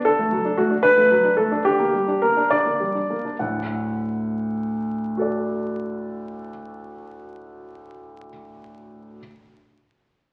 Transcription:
grand piano
0.05 D3 A4
0.19 A3
0.32 F#3
0.45 D4
0.57 A3 F#4
0.70 D4
0.83 D3 B4
0.97 A3
1.11 F#3
1.24 D4
1.37 A3 A4
1.51 D4
1.65 D3 G4
1.79 A#3
1.93 G3
2.08 D4
2.22 A#3 A#4
2.37 D4
2.50 D3 D5
2.65 A#3
2.80 G3
2.94 D4
3.10 A#3
3.25 D4
3.39 D2 A2 F#5
5.17 F#4 A4
5.22 D5

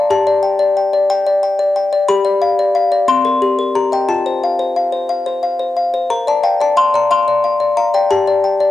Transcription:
music box
Already playing: D5
0.10 G4 A5
0.27 D5
0.43 G5
0.59 D5
0.77 G5
0.93 D5
1.10 G5
1.26 D5
1.43 G5
1.59 D5
1.76 G5
1.93 D5
2.08 G4 B5
2.25 D5
2.42 F5
2.59 D5
2.75 F5
2.92 D5
3.08 C4 C6
3.25 A#4
3.42 G4
3.59 A#4
3.75 G4 A#5
3.92 D#5 G5
4.09 F4 A5
4.26 C5
4.44 F5
4.59 C5
4.76 F5
4.92 C5
5.09 F5
5.26 C5
5.43 F5
5.59 C5
5.77 F5
5.94 C5
6.10 A#4 A#5
6.27 D5 A5
6.43 F5 G5
6.61 D5 A5
6.77 F5 C6
6.94 D5 A#5
7.11 F5 C6
7.28 D5
7.44 F5
7.60 D5
7.77 F5 A#5
7.94 D5 G5
8.11 G4 A5
8.27 D5
8.44 G5
8.60 D5

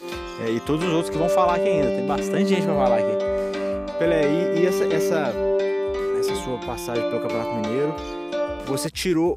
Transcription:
twelve-string acoustic guitar
Already playing: F3 C4 F4 G4
0.12 C4
0.47 C4
0.81 G2
1.14 D4
1.49 G3
1.82 G4
2.18 G2
2.52 D4
2.86 G3
3.20 B3
3.53 G2
3.88 D4
4.22 G3
4.56 G4
4.90 G2
5.25 D4
5.59 G3
5.94 B3
6.28 F3
6.62 F4
6.95 D4
7.29 A4
7.64 F3
7.98 F4
8.32 D4
8.67 D4

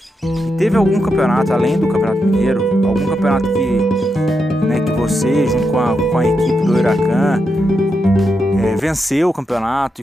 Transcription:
nylon-string guitar
0.23 E3
0.71 G3
0.85 G4
0.99 G4
1.11 G4
1.22 G3
1.37 A4
1.47 A4
1.59 A4
1.72 G3
1.83 A4
1.95 A4
2.07 A4
2.21 G3
2.33 B4
2.46 B4
2.59 B4
2.71 G3
2.83 B4
2.96 B4
3.07 B4
3.18 G3
3.31 B4
3.44 B4
3.55 B4
3.68 G3
3.79 B4
3.91 B4
4.02 B4
4.15 D#3
4.28 D#5
4.39 D#5
4.50 D#5
4.62 A3
4.74 D#5
4.87 D#5
4.97 D#5
5.10 A3
5.22 B4
5.35 B4
5.47 B4
5.60 A3
5.73 B4
5.86 B4
5.99 B4
6.12 E3
6.24 A4
6.38 A4
6.49 A4
6.62 G3
6.74 A4
6.85 A4
6.98 A4
7.11 G3
7.22 G4
7.34 G4
7.46 G4
7.57 G3
7.69 G4
7.78 G4
7.92 G4
8.04 G2
8.15 G4
8.26 G4
8.40 G4
8.52 G3
8.63 A4

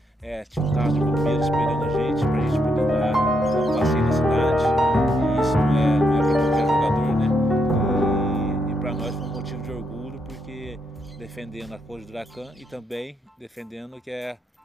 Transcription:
grand piano
0.57 G1
0.71 D2
0.85 D4
1.01 G4
1.14 A#4
1.26 D5
1.41 G5
1.53 A#5
1.66 D5
1.82 A#4
1.94 G4
2.08 D4
2.22 D2
2.38 A2
2.52 D#4
2.65 F#4
2.78 C5
2.89 D#5
3.01 F#5
3.14 C6
3.26 D#5
3.42 C5
3.54 F#4
3.68 D#4
3.81 D#2
3.98 A#2
4.10 D#4
4.24 G4
4.38 A#4
4.52 D#5
4.65 G5
4.78 A#5
4.94 C2
5.09 C3
5.22 D#4
5.38 A4
5.55 D2
5.70 D3
5.85 D4
6.01 G4
6.20 A#4
6.35 D5
6.53 G5
6.69 A#5
6.89 D2
7.09 A2
7.30 C4
7.50 F#4
7.70 G1
7.76 D2
7.82 G3
7.89 B3
7.95 D4
8.02 G4

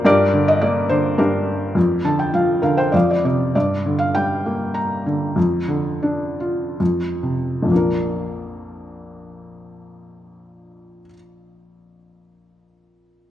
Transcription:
felt piano
0.05 G2 G4 A#4 D5
0.33 D3
0.48 D#5
0.61 A#3 D5
0.89 D3 C5
1.18 G2 D4 G4 A#4
1.75 F2
2.04 D3 A5
2.19 G5
2.34 F3 F5
2.62 D3 A#4 F5
2.77 C5 G5
2.92 F2 D5 F5
3.11 D5
3.24 C3 D5
3.55 G2 D5
3.86 D3
3.99 F5
4.15 G3 G5
4.46 A#3
4.74 A#5
5.06 D3
5.36 F2
5.68 D3
6.03 D4
6.40 F4
6.80 F2
7.23 C3
7.62 A#1 F2
7.68 F3 A#3
7.74 D4 A#4

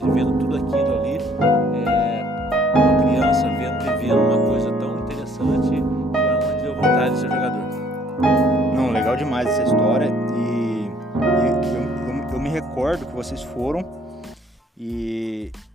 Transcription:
grand piano
Already playing: F4
0.02 F2 D#3 G#3
0.07 B3
0.73 C#5
1.39 G#2 D#3 F#3 B3 B4 F5
1.86 F5
2.52 D#5
2.73 F2 D#3 G#3 B3 G#5
2.78 D#5
3.21 F5
3.87 D#5
4.05 A#2 F3
4.10 G#3 G#4 C#5
4.16 D#4
5.40 F2 D#3
5.47 G#3
5.51 B3
6.14 D#5
6.78 G#2 D#3 F#3
6.83 B3 B4 F#5
7.31 F#5
8.18 F2 D#3
8.23 G#3 D#5 G#5
8.28 B3
8.95 F#5
9.45 G#4 D#5
9.65 A#2 F3 G#3
9.71 D#4
11.15 D#2
11.19 C#3 D#5
11.23 F#3 F4

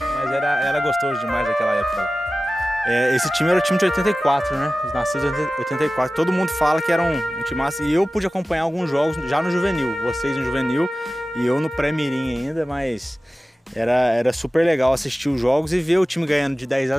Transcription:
oboe
Already playing: D#5
0.26 F5
0.42 G5
0.76 F5
1.11 D#5
1.29 C5
1.45 D5
1.81 D#5
1.97 F5
2.32 G5
2.48 A5
2.84 G5
3.19 F5
3.25 D#5
3.31 F5
3.52 D5
3.88 A#4
4.04 C5
4.22 D#5
4.39 D5
4.57 D#5
4.94 D5
5.14 A#4
5.33 C5
5.73 A4
6.14 A#4
8.80 A#4

